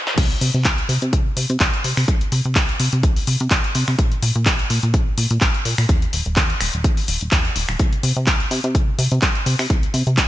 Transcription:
0.07 snare
0.18 analog synth bass C2, kick, closed hi-hat, crash
0.31 closed hi-hat
0.41 analog synth bass C3, open hi-hat
0.54 analog synth bass C3, closed hi-hat
0.65 analog synth bass C2, kick, clap, closed hi-hat
0.78 closed hi-hat
0.89 analog synth bass C3, open hi-hat
1.02 analog synth bass C3, closed hi-hat
1.13 analog synth bass C2, kick, closed hi-hat
1.37 analog synth bass C3, open hi-hat
1.50 analog synth bass C3, closed hi-hat
1.60 analog synth bass C2, kick, clap, closed hi-hat
1.74 closed hi-hat
1.84 analog synth bass C3, open hi-hat
1.97 analog synth bass C3, finger snap, open hi-hat
2.08 analog synth bass C2, kick, closed hi-hat
2.21 closed hi-hat
2.32 analog synth bass C3, open hi-hat
2.45 analog synth bass C3, closed hi-hat
2.55 analog synth bass C2, kick, clap, closed hi-hat
2.69 closed hi-hat
2.80 analog synth bass C3, open hi-hat
2.93 analog synth bass C3, closed hi-hat
3.03 analog synth bass C2, kick, closed hi-hat
3.16 open hi-hat
3.27 analog synth bass C3, open hi-hat
3.40 analog synth bass C3, closed hi-hat
3.51 analog synth bass C2, kick, clap, closed hi-hat
3.64 closed hi-hat
3.75 analog synth bass C3, open hi-hat
3.88 analog synth bass C3, finger snap
3.99 analog synth bass A#1, kick, closed hi-hat
4.12 closed hi-hat
4.22 analog synth bass A#2, open hi-hat
4.35 analog synth bass A#2, closed hi-hat
4.46 analog synth bass A#1, kick, clap, closed hi-hat
4.59 closed hi-hat
4.70 analog synth bass A#2, open hi-hat
4.83 analog synth bass A#2, closed hi-hat
4.94 analog synth bass A#1, kick, closed hi-hat
5.18 analog synth bass A#2, open hi-hat
5.31 analog synth bass A#2, closed hi-hat
5.41 analog synth bass A#1, kick, clap, closed hi-hat
5.54 closed hi-hat
5.65 analog synth bass A#2, open hi-hat
5.78 analog synth bass A#2, finger snap, open hi-hat
5.89 analog synth bass D#2, kick, closed hi-hat
6.02 closed hi-hat
6.13 analog synth bass D#1, open hi-hat
6.26 analog synth bass D#1, closed hi-hat
6.36 analog synth bass D#2, kick, clap, closed hi-hat
6.50 closed hi-hat
6.61 analog synth bass D#1, finger snap, open hi-hat
6.73 analog synth bass D#1, closed hi-hat
6.84 analog synth bass D#2, kick, closed hi-hat
6.97 open hi-hat
7.08 analog synth bass D#1, open hi-hat
7.21 analog synth bass D#1, closed hi-hat
7.31 analog synth bass D#2, kick, clap, closed hi-hat
7.45 closed hi-hat
7.56 analog synth bass D#1, open hi-hat
7.69 analog synth bass D#1, finger snap
7.79 analog synth bass C2, kick, closed hi-hat
7.93 closed hi-hat
8.03 analog synth bass C3, open hi-hat
8.16 analog synth bass C3, closed hi-hat
8.27 analog synth bass C2, kick, clap, closed hi-hat
8.40 closed hi-hat
8.51 analog synth bass C3, open hi-hat
8.64 analog synth bass C3, closed hi-hat
8.75 analog synth bass C2, kick, closed hi-hat
8.99 analog synth bass C3, open hi-hat
9.12 analog synth bass C3, closed hi-hat
9.22 analog synth bass C2, kick, clap, closed hi-hat
9.35 closed hi-hat
9.46 analog synth bass C3, open hi-hat
9.59 analog synth bass C3, finger snap, open hi-hat
9.70 analog synth bass C2, kick, closed hi-hat
9.83 closed hi-hat
9.94 analog synth bass C3, open hi-hat
10.07 analog synth bass C3, closed hi-hat
10.17 analog synth bass C2, kick, clap, closed hi-hat

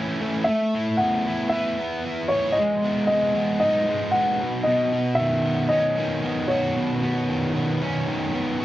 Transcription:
Already playing: distorted electric guitar A2 E3 A3 C#4 E4, upright piano E5
0.20 distorted electric guitar A2 E3 A3 C#4 E4
0.44 distorted electric guitar A3, upright piano E5
0.75 distorted electric guitar E4
0.97 distorted electric guitar B3, upright piano F#5
1.27 distorted electric guitar E4
1.49 distorted electric guitar B4, upright piano E5
1.79 distorted electric guitar B3
2.05 distorted electric guitar E4
2.28 upright piano C#5, distorted electric guitar C#5
2.52 upright piano D#5
2.58 distorted electric guitar G#3
2.84 distorted electric guitar B3
3.07 distorted electric guitar G#3, upright piano D#5
3.36 distorted electric guitar B3
3.60 distorted electric guitar D#4, upright piano D#5
3.89 distorted electric guitar G#3
4.11 distorted electric guitar B3, upright piano F#5
4.41 distorted electric guitar B2
4.64 distorted electric guitar B2, upright piano D#5
4.93 distorted electric guitar B3
5.15 upright piano E5
5.20 distorted electric guitar D#3
5.46 distorted electric guitar B3
5.69 distorted electric guitar C#4, upright piano D#5
5.97 distorted electric guitar D#3
6.24 distorted electric guitar B3
6.48 distorted electric guitar F#4, upright piano C#5
6.76 distorted electric guitar B2
7.03 distorted electric guitar B3
7.29 distorted electric guitar D#3
7.55 distorted electric guitar B3
7.82 distorted electric guitar C#4
8.07 distorted electric guitar D#3
8.34 distorted electric guitar B3
8.61 distorted electric guitar F#4

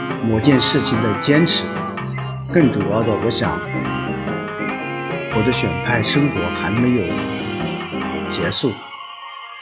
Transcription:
Already playing: upright bass A#1, grand piano C#3 G#3 C4, tenor saxophone F3
0.10 tenor saxophone G3, high bongo, high conga, high timbale, low timbale, claves
0.30 upright bass F2, high bongo, high conga
0.41 grand piano C#3 G#3 C4
0.51 tenor saxophone G#3, high bongo, high conga, low conga, high timbale, claves
0.72 grand piano C#3 G#3 C4, high bongo, high conga
0.93 upright bass G2, tenor saxophone F3, high bongo, low bongo, high conga, high timbale, low timbale
1.13 tenor saxophone E3, high bongo, high timbale
1.25 grand piano C#3 G#3 C4
1.34 high bongo, high conga, high timbale, claves
1.45 grand piano A#2 G3 A3
1.56 high conga
1.76 high bongo, high conga, high timbale, low timbale
1.97 upright bass C2, high bongo, high conga, high timbale, claves
2.18 high bongo, high conga, high timbale
2.39 high bongo, high conga
2.49 grand piano C#3 E3 A#3
2.59 upright bass F2, tenor saxophone C#3, high bongo, low bongo, high conga, high timbale, low timbale
2.70 grand piano C#3 E3 A#3
2.80 grand piano C#3 E3 A#3, high bongo, high conga, high timbale, claves
3.01 grand piano D#3 F3 G3 A#3, tenor saxophone G3, high bongo, high conga
3.22 high conga, high timbale
3.43 tenor saxophone G#3, high bongo, high conga, high timbale, low timbale, claves
3.63 upright bass C2, tenor saxophone G3, high bongo, high conga
3.73 grand piano D#3 G3 G#3 C4
3.85 tenor saxophone F3, high bongo, high conga, low conga, high timbale, claves
4.06 grand piano D#3 G3 G#3 A#3, tenor saxophone G3, high bongo, high conga
4.26 upright bass G1, tenor saxophone G#3, high bongo, low bongo, high conga, high timbale, low timbale
4.48 high bongo, high timbale
4.59 grand piano D#3 G3 G#3 C4
4.68 tenor saxophone C4, high bongo, high conga, high timbale, claves
4.79 grand piano C#3 F3 A#3
4.89 high conga
5.10 tenor saxophone C#4, high bongo, high conga, high timbale, low timbale
5.30 upright bass C2, tenor saxophone A#3, high bongo, high conga, high timbale, claves
5.52 high bongo, high conga, high timbale
5.73 high bongo, high conga
5.83 grand piano E3 G#3 A#3
5.93 upright bass F2, tenor saxophone C3, high bongo, low bongo, high conga, high timbale, low timbale
6.04 grand piano E3 G#3 C4
6.14 grand piano E3 G#3 A#3, high conga, high timbale, claves
6.35 grand piano D#3 G3 G#3 A#3, tenor saxophone F3, high bongo, high conga
6.55 high conga, high timbale
6.76 tenor saxophone C3, high bongo, high conga, high timbale, low timbale, claves
6.96 upright bass G#2, tenor saxophone D#3, high bongo, high conga
7.08 grand piano D#3 G3 G#3 C4
7.17 high bongo, high conga, low conga, high timbale, claves
7.39 grand piano D#3 F3 G3 A#3, tenor saxophone G3, high bongo, high conga, low conga
7.59 upright bass F2, high bongo, low bongo, high conga, high timbale, low timbale
7.81 high bongo, high timbale
7.92 grand piano D#3 G3 G#3 C4
8.00 tenor saxophone G3, high bongo, high timbale, claves
8.12 grand piano D#3 G3 G#3 A#3
8.23 tenor saxophone F3, high conga
8.43 high bongo, high conga, high timbale, low timbale

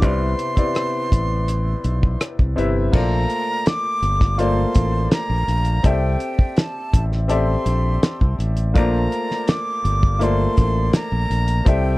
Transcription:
0.01 fingered electric bass C2, grand piano C3 B3 C4 E4 D5, flute C6, kick, closed hi-hat
0.39 closed hi-hat
0.56 grand piano C3 B3 C4 E4 D5, kick, closed hi-hat
0.75 cross-stick, closed hi-hat
1.12 fingered electric bass A1, kick, closed hi-hat
1.48 closed hi-hat
1.84 fingered electric bass B1, closed hi-hat
2.03 kick
2.21 cross-stick, closed hi-hat
2.39 fingered electric bass C2, kick
2.56 fingered electric bass G1, grand piano C3 C4 E4 B4 E5, closed hi-hat
2.92 fingered electric bass A#1, grand piano A3 A#3 F4 C5 D5, flute A#5, kick, crash
3.30 closed hi-hat
3.66 flute D6, snare, closed hi-hat
4.02 fingered electric bass G1, closed hi-hat
4.21 kick, snare
4.38 grand piano A3 A#3 F4 C5 D5, flute C6, closed hi-hat
4.75 fingered electric bass A1, kick, closed hi-hat
5.11 flute A#5, snare, closed hi-hat
5.30 fingered electric bass A#1
5.48 fingered electric bass A#1, closed hi-hat
5.65 closed hi-hat
5.83 fingered electric bass C2, grand piano C4 G4 A4 D5 E5, flute G5, kick, closed hi-hat
6.20 closed hi-hat
6.39 kick
6.57 flute A5, snare, closed hi-hat
6.93 fingered electric bass A1, kick, closed hi-hat
7.12 snare
7.28 grand piano C4 G4 A4 D5 E5, flute C6, closed hi-hat
7.66 fingered electric bass A#1, closed hi-hat
8.03 snare, closed hi-hat
8.21 fingered electric bass C2, kick
8.39 fingered electric bass A1, closed hi-hat
8.57 closed hi-hat
8.74 fingered electric bass A#1, grand piano A3 A#3 F4 C5 D5, flute A#5, kick, closed hi-hat
9.12 closed hi-hat
9.31 snare
9.48 flute D6, snare, closed hi-hat
9.85 fingered electric bass G1, closed hi-hat
10.03 kick
10.19 grand piano A3 A#3 F4 C5 D5, closed hi-hat
10.23 flute C6
10.57 fingered electric bass A1, kick, closed hi-hat
10.93 flute A#5, snare, closed hi-hat
11.12 fingered electric bass A#1
11.30 fingered electric bass A#1, closed hi-hat
11.48 closed hi-hat
11.65 fingered electric bass C2, grand piano C4 G4 A4 D5 E5, flute G5, kick, closed hi-hat

